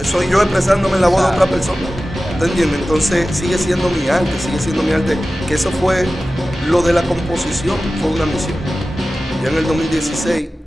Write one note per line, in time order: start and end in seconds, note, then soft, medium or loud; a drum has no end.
0.03 0.19 F1 medium
0.03 0.18 F2 medium
0.03 0.19 C3 loud
0.03 0.19 F3 loud
0.03 kick loud
0.03 crash loud
0.03 crash medium
0.19 0.35 F1 medium
0.19 0.34 F2 medium
0.19 0.34 C3 medium
0.19 snare loud
0.36 0.51 F1 medium
0.36 0.51 F2 medium
0.36 0.51 C3 medium
0.36 0.52 F3 medium
0.36 kick loud
0.36 crash medium
0.52 0.68 F1 medium
0.52 0.66 F2 medium
0.52 0.66 C3 medium
0.52 snare loud
0.67 0.84 D2 medium
0.67 0.82 F2 medium
0.67 0.83 C3 medium
0.67 kick loud
0.67 crash medium
0.83 1.00 F1 medium
0.83 0.99 F2 loud
0.83 0.99 C3 loud
0.83 1.00 F3 loud
0.83 snare loud
1.00 1.32 C2 medium
1.00 1.15 F2 medium
1.00 1.15 C3 medium
1.00 kick loud
1.00 crash medium
1.16 1.31 F2 medium
1.16 1.31 C3 medium
1.16 snare loud
1.32 1.49 F1 medium
1.32 1.48 F2 medium
1.32 1.48 C3 medium
1.32 1.49 F3 loud
1.32 kick loud
1.32 crash medium
1.49 1.65 F1 medium
1.49 1.64 F2 medium
1.49 1.64 C3 medium
1.49 snare loud
1.65 1.81 F1 loud
1.65 1.81 F2 medium
1.65 1.81 C3 loud
1.65 1.81 F3 medium
1.65 kick loud
1.65 crash medium
1.82 1.98 F1 medium
1.82 1.97 F2 medium
1.82 1.97 C3 medium
1.82 snare loud
1.98 2.14 D2 medium
1.98 2.13 F2 medium
1.98 2.13 C3 medium
1.98 kick loud
1.98 crash medium
2.14 2.30 F1 medium
2.14 2.30 F2 loud
2.14 2.30 C3 loud
2.14 2.30 F3 loud
2.14 snare loud
2.31 2.46 F#1 medium
2.31 2.45 F2 medium
2.31 2.46 C3 medium
2.31 kick loud
2.31 crash medium
2.46 2.62 G1 medium
2.46 2.61 G2 medium
2.46 2.62 D3 loud
2.46 2.62 G3 loud
2.46 snare loud
2.62 2.79 G1 loud
2.62 2.78 G2 medium
2.62 2.78 D3 loud
2.62 2.78 G3 loud
2.62 kick loud
2.62 crash medium
2.79 2.95 G1 medium
2.79 2.94 G2 medium
2.79 2.94 D3 medium
2.79 snare loud
2.95 3.11 G1 medium
2.95 3.10 G2 medium
2.95 3.11 D3 loud
2.95 3.11 G3 loud
2.95 kick loud
2.95 crash medium
3.12 3.28 G1 medium
3.12 3.26 G2 medium
3.12 3.26 D3 medium
3.12 snare loud
3.28 3.43 F1 medium
3.28 3.43 G2 medium
3.28 3.43 D3 medium
3.28 kick loud
3.28 crash medium
3.44 3.60 G1 medium
3.44 3.59 G2 loud
3.44 3.60 D3 medium
3.44 3.60 G3 loud
3.44 snare loud
3.60 3.76 B1 loud
3.60 3.75 G2 medium
3.60 3.75 D3 medium
3.60 kick loud
3.60 crash medium
3.76 3.92 C2 medium
3.76 3.91 C3 medium
3.76 3.92 G3 medium
3.76 3.92 C4 loud
3.76 snare loud
3.92 4.07 C2 medium
3.92 4.08 C3 medium
3.92 4.08 G3 loud
3.92 4.08 C4 loud
3.92 kick loud
3.92 crash medium
4.08 4.24 C2 medium
4.08 4.24 C3 medium
4.08 4.24 G3 medium
4.08 snare loud
4.25 4.41 C2 medium
4.25 4.40 C3 medium
4.25 4.40 G3 medium
4.25 4.41 C4 loud
4.25 kick loud
4.25 crash medium
4.41 4.57 C2 medium
4.41 4.56 C3 medium
4.41 4.56 G3 medium
4.41 snare loud
4.58 4.72 A1 medium
4.58 4.72 C3 medium
4.58 4.73 G3 medium
4.58 kick loud
4.58 crash medium
4.73 4.89 C2 medium
4.73 4.89 C3 medium
4.73 4.89 G3 loud
4.73 4.90 C4 loud
4.73 snare loud
4.90 5.22 G2 medium
4.90 5.05 C3 medium
4.90 5.05 G3 medium
4.90 kick loud
4.90 crash medium
5.07 5.22 C3 medium
5.07 5.22 G3 medium
5.07 snare loud
5.23 5.39 F1 medium
5.23 5.38 F2 medium
5.23 5.38 C3 loud
5.23 5.39 F3 loud
5.23 kick loud
5.23 crash medium
5.39 5.55 F1 medium
5.39 5.54 F2 medium
5.39 5.54 C3 medium
5.39 snare loud
5.55 5.71 F1 medium
5.55 5.70 F2 loud
5.55 5.71 C3 loud
5.55 5.71 F3 loud
5.55 kick loud
5.55 crash medium
5.71 5.88 F1 medium
5.71 5.86 F2 medium
5.71 5.87 C3 medium
5.71 snare loud
5.88 6.03 D2 loud
5.88 6.03 F2 medium
5.88 6.03 C3 medium
5.88 kick loud
5.88 crash medium
6.04 6.20 F1 medium
6.04 6.19 F2 loud
6.04 6.20 C3 loud
6.04 6.20 F3 loud
6.04 snare loud
6.20 6.52 C2 loud
6.20 6.35 F2 medium
6.20 6.35 C3 medium
6.20 kick loud
6.20 crash medium
6.37 6.51 F2 medium
6.37 6.52 C3 medium
6.37 snare loud
6.53 6.68 F1 loud
6.53 6.68 F2 medium
6.53 6.69 C3 medium
6.53 6.69 F3 loud
6.53 kick loud
6.53 crash medium
6.69 6.85 F1 medium
6.69 6.84 F2 medium
6.69 6.84 C3 medium
6.69 snare loud
6.85 7.01 F1 medium
6.85 7.01 F2 medium
6.85 7.01 C3 medium
6.85 7.01 F3 loud
6.85 kick loud
6.85 crash medium
7.01 7.17 F1 medium
7.01 7.16 F2 medium
7.01 7.16 C3 medium
7.01 snare loud
7.18 7.34 D2 medium
7.18 7.33 F2 medium
7.18 7.33 C3 medium
7.18 kick loud
7.18 crash medium
7.34 7.50 F1 medium
7.34 7.49 F2 loud
7.34 7.50 C3 loud
7.34 7.50 F3 loud
7.34 snare loud
7.51 7.66 C2 medium
7.51 7.66 F2 medium
7.51 7.66 C3 medium
7.51 kick loud
7.51 crash medium
7.66 7.82 G1 medium
7.66 7.82 G2 medium
7.66 7.83 D3 loud
7.66 7.83 G3 loud
7.66 snare loud
7.83 7.99 G1 loud
7.83 7.98 G2 loud
7.83 7.99 D3 loud
7.83 7.99 G3 loud
7.83 kick loud
7.83 crash medium
8.00 8.15 G1 medium
8.00 8.14 G2 medium
8.00 8.15 D3 medium
8.00 snare loud
8.16 8.31 G1 loud
8.16 8.31 G2 loud
8.16 8.31 D3 loud
8.16 8.32 G3 loud
8.16 kick loud
8.16 crash medium
8.32 8.48 G1 medium
8.32 8.47 G2 medium
8.32 8.47 D3 medium
8.32 snare loud
8.48 8.64 F1 loud
8.48 8.63 G2 medium
8.48 8.63 D3 medium
8.48 kick loud
8.48 crash medium
8.64 8.80 G1 loud
8.64 8.80 G2 loud
8.64 8.81 D3 loud
8.64 8.80 G3 loud
8.64 snare loud
8.81 8.97 D2 medium
8.81 8.96 G2 medium
8.81 8.96 D3 medium
8.81 kick loud
8.81 crash medium
8.97 9.13 C2 loud
8.97 9.12 C3 loud
8.97 9.13 G3 loud
8.97 9.13 C4 loud
8.97 snare loud
9.13 9.29 C2 loud
9.13 9.28 C3 loud
9.13 9.29 G3 loud
9.13 9.29 C4 loud
9.13 kick loud
9.13 crash medium
9.29 9.45 C2 medium
9.29 9.44 C3 medium
9.29 9.44 G3 medium
9.29 snare loud
9.45 9.61 C2 loud
9.45 9.60 C3 medium
9.45 9.61 G3 medium
9.45 9.61 C4 loud
9.45 kick loud
9.45 crash medium
9.61 9.78 E2 medium
9.61 9.76 C3 medium
9.61 9.77 G3 medium
9.61 snare loud
9.78 9.92 D3 loud
9.78 9.93 A3 loud
9.78 9.93 D4 loud
9.93 10.09 D3 loud
9.93 10.10 A3 loud
9.93 10.10 D4 loud
10.11 10.25 D3 medium
10.11 10.25 A3 medium
10.11 snare medium
10.27 10.38 D3 medium
10.27 10.38 A3 medium
10.27 snare medium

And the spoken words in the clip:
soy yo expresándome en la voz de otra persona. Ya. ¿Te entiendes? Entonces sigue siendo mi arte, sigue siendo mi arte. Que eso fue, lo de la composición fue una misión. Yo en el 2016